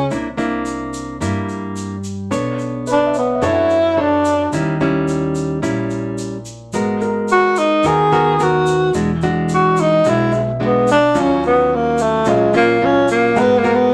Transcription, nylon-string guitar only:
0.11 C3 A#3 D4 E4
0.37 A#3 D4 E4
1.21 G3 A#3 D4 E4
2.31 B3 D4 A4 C#5
3.42 F#3 D4 A4 C#5
3.97 D4 A4 C#5
4.53 D#3 G3 C#4 E4
4.81 G3 C#4 E4
5.62 A#2 G3 C#4 E4
6.74 G#3 B3 F#4 A#4
7.84 D#3 B3 F#4 A#4
8.12 B3 F#4 A#4
8.39 B3 F#4 A#4
8.95 E3 G#3 D4 F#4
9.23 G#3 D4 F#4
10.05 B2 G#3 D4 F#4
10.60 G#3 D4 F#4
11.14 D#3 F#3 C#4 F4
12.26 A#2 F#3 C#4 F4
12.53 F#3 C#4 F4
12.82 F#3 C#4 F4
13.36 G#3 B3 F#4 A#4
13.64 B3 F#4 A#4

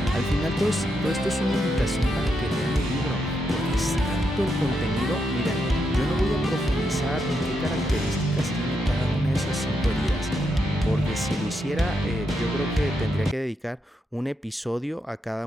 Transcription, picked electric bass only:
0.07 G1
0.32 G1
0.55 G1
0.80 B1
1.04 C2
1.29 C2
1.53 C2
1.78 A2
2.03 D2
2.27 D2
2.51 D2
2.76 F1
3.00 C2
3.26 F1
3.50 F1
3.74 D2
3.98 G1
4.23 G1
4.48 G1
4.71 G1
4.96 C2
5.20 C2
5.45 C2
5.70 E2
5.95 D2
6.19 D2
6.43 D2
6.68 F1
6.92 C2
7.17 F1
7.41 F1
7.66 F#1
7.90 G1
8.15 G1
8.39 A#1
8.87 G1
9.12 G1
9.36 C2
9.84 D2
10.08 F2
10.34 G1
10.57 G1
10.81 G1
11.07 C2
11.79 G1
12.05 G1
12.28 A#1
12.77 G1
13.02 G1
13.26 C2

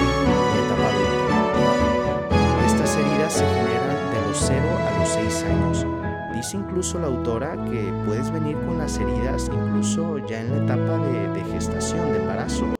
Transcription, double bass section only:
0.25 D2
0.51 D2
0.77 D2
1.03 D2
1.28 D2
1.54 D2
1.80 D2
2.05 D2
2.31 E2
2.58 E2
2.83 E2
3.09 E2
3.35 F#2
3.61 F#2
3.88 F#2
4.14 F#2
4.41 E2
4.69 E2
4.96 E2
5.22 E2
5.49 E2
5.76 E2
6.02 E2
6.29 E2
6.55 E1
7.55 A1
8.53 B1
9.51 G#1
10.47 A1
11.47 E1
12.45 C#2

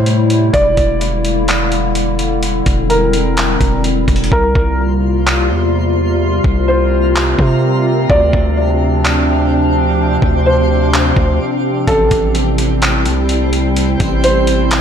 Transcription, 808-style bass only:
Already playing: A2
0.54 E1
0.77 E1
2.66 E1
3.61 E1
4.08 E1
4.32 C2
4.55 C2
5.50 E2
6.44 C2
7.39 C3
8.10 D2
8.33 D2
10.22 D2
11.17 D2
11.88 A1
12.11 A1
13.06 C2
14.00 A1

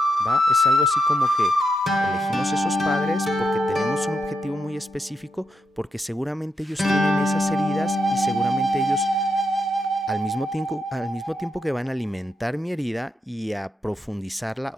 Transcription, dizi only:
Already playing: D6
0.28 E6
0.83 E6
0.91 D6
1.20 D6
1.61 B5
1.89 G5
6.89 G5

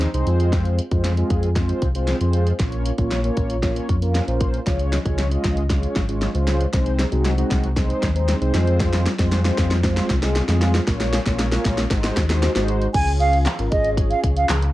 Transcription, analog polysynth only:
0.14 G#3 C4 D#4 C5
0.27 G#3 C4 F4 C5
0.91 G#3 C4 F4 C5
1.17 G#3 C4 F4 G#4
1.56 G#3 C4 F4 C5
1.95 G#3 C4 F4 C5
2.21 G#3 C4 F4 C5
2.59 A#3 C#4 F4 C#5
2.98 A#3 C#4 F4 C#5
3.24 A#3 C#4 F4 C#5
3.63 A#3 C#4 F4 C#5
4.02 A#3 C#4 F4 A#4
4.28 A#3 C#4 F4 C5
4.67 G#3 C#4 F4 C#5
5.05 G#3 C#4 F4 C#5
5.31 G#3 C#4 F4 D#5
5.70 G#3 C#4 F4 C#5
6.09 G#3 C#4 F4 C#5
6.34 G#3 C#4 F4 C5
6.73 G#3 C4 D#4 C5
7.12 G#3 C4 D#4 F#4
7.37 G#3 C4 D#4 F#4
7.76 G#3 C4 D#4 C5
8.15 G#3 C4 D#4 C5
8.41 G#3 C4 D#4 C5
8.54 G#3 C4 F4 C5
9.18 G#3 C4 F4 C5
9.44 G#3 C4 F4 C5
9.83 G#3 C4 F4 C5
10.22 G#3 C4 F4 G#4
10.48 G#3 C4 F4 G#4
10.87 A#3 C#4 F4 C#5
11.26 A#3 C#4 F4 C#5
11.52 A#3 C#4 F4 C#5
11.91 G#3 D#4 F#4 C5
12.30 G#3 D#4 F#4 C5
12.55 G#3 D#4 F#4 C5
12.94 C#4 G#4
13.59 C#4 F4 A#4
13.71 C#4 F4 G#4

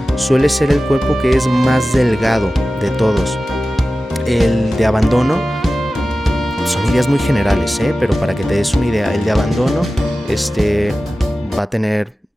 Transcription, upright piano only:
Already playing: A#3 C#4 F#4 A#4 C#5
0.08 G2 G3 C4 D#4 C5
0.39 G3 C4 D#4 C5
0.70 G3 C4 D#4 C5
1.01 G3 C4 D#4 D5
1.32 G3 C4 D#4 G4
1.63 G3 C4 D#4 C5
1.93 G3 C4 D#4 F4
2.24 G3 C4 D#4 C5
2.55 G2 G3 C4 D#4 C5
2.86 G3 C4 D#4 C5
3.17 G3 C4 D#4 C5
3.49 G3 C4 D#4 G4
3.79 G3 C4 D#4 C5
4.10 G3 C4 D#4 C5
4.40 G3 C4 D#4 C5
4.71 G3 C4 D#4 F4
5.03 D3 A#3 D4 F4 D5
5.33 A#3 D4 F4 D5
5.64 A#3 D4 F4 D5
5.96 A#3 D4 F4 D5
6.27 A#3 D4 F4 D5
6.57 A#3 D4 F4 D5
6.88 A#3 D4 F4 D5
7.19 A#3 D4 F4 D5
7.49 D3 A#3 D4 F4 D5
7.80 A#3 D4 F4 D5
8.11 A#3 D4 F4 D5
8.42 A#3 D4 F4 D5
8.73 A#3 D4 F4 A#4
9.04 A#3 D4 F4 G4
9.35 A#3 D4 F4 G4
9.67 A#3 D4 F4 D5
9.97 D3 A#3 F4 D5
10.27 A#3 F4 C5
10.57 A#3 F4 D5
10.88 A#3 F4 D5
11.19 A#3 F4 D5
11.50 A#3 F4 D5

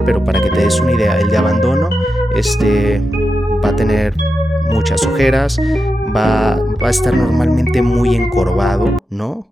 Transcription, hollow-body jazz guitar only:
Already playing: F#3 A#3 D#4
0.52 F#3 A#3 D#4
1.38 F3 C4 D#4 A4
2.60 G#3 C#4 F4
3.65 G#3 C#4 F4
5.02 D#3 C#4 G4 C5
6.24 F#3 C4 F4
7.12 F#3 C4 F4
8.85 G#3 C#4 F4

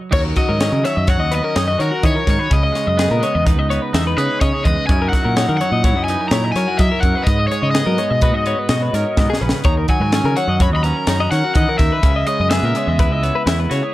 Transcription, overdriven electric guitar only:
0.13 C#5
0.38 D#5
0.86 E5
1.10 F#5
1.35 D#5
1.58 D#5
1.81 A#4
2.06 C#5
2.30 C#5
2.53 D#5
4.18 B4
4.41 C#5
4.64 D#5
4.87 G#5
5.09 F#5
5.57 F#5
6.04 G#5
6.29 A#5
6.52 G#5
6.78 E5
7.00 F#5
7.24 D#5
7.47 C#5
7.71 D#5
9.66 A#5
9.90 G#5
10.37 F#5
10.62 B5
10.76 B5
10.83 A#5
11.31 F#5
11.54 F#5
11.78 E5
12.27 D#5
12.50 E5

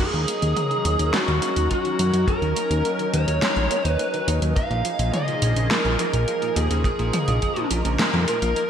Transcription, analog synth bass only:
0.14 D#2
0.42 D#2
0.85 D#2
0.99 D#2
1.28 D#2
1.56 D#2
1.99 F#2
2.13 F#2
2.42 D#2
2.71 D#2
3.13 D#2
3.28 D#2
3.56 A#1
3.85 D#2
4.28 D#2
4.42 D#2
4.71 A#1
4.99 A#1
5.42 A#1
5.56 A#1
5.85 A#1
6.13 A#1
6.56 D#2
6.71 D#2
6.99 A#1
7.28 A#1
7.71 A#1
7.85 A#1
8.14 F2
8.42 A#1

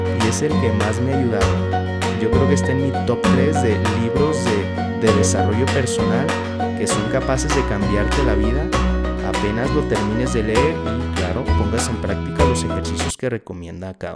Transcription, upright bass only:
Already playing: F#2
0.50 F#2
1.41 F#2
2.32 F#2
3.24 F#2
4.15 F#2
5.08 F#2
5.99 F#2
6.91 B1
7.81 B1
8.73 B1
9.64 B1
10.56 E2
11.48 E2
12.38 E2

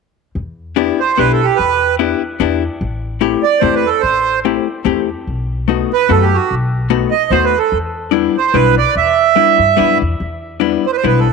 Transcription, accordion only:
1.00 C5
1.18 B4
1.32 A4
1.43 G4
1.56 B4
3.43 D5
3.60 C5
3.75 B4
3.86 A4
4.00 C5
5.93 B4
6.11 A4
6.22 G4
6.34 F#4
7.11 D#5
7.31 C5
7.44 B4
7.58 A4
8.38 C5
8.54 B4
8.78 D5
8.97 E5
10.86 C5
10.93 B4
10.97 C5
11.06 B4
11.19 A4

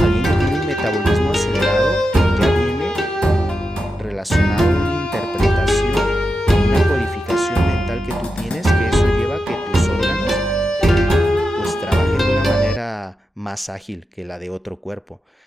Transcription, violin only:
Already playing: F4
0.25 G4
1.07 G#4
1.34 A#4
1.54 D5
1.60 C5
2.13 A#4
2.40 G#4
2.79 G#4 A#4
2.95 G4
3.49 F4
4.31 D#4
4.59 F4
5.40 G4
5.68 G#4
5.95 A#4
6.48 G#4
6.75 G4
7.29 F4
8.65 G4
8.91 G#4
9.47 G#4
9.73 A#4
9.99 C5
10.27 D5
10.81 G4
10.95 G4
11.08 G#4
11.90 A#4
12.17 C5
12.45 D5

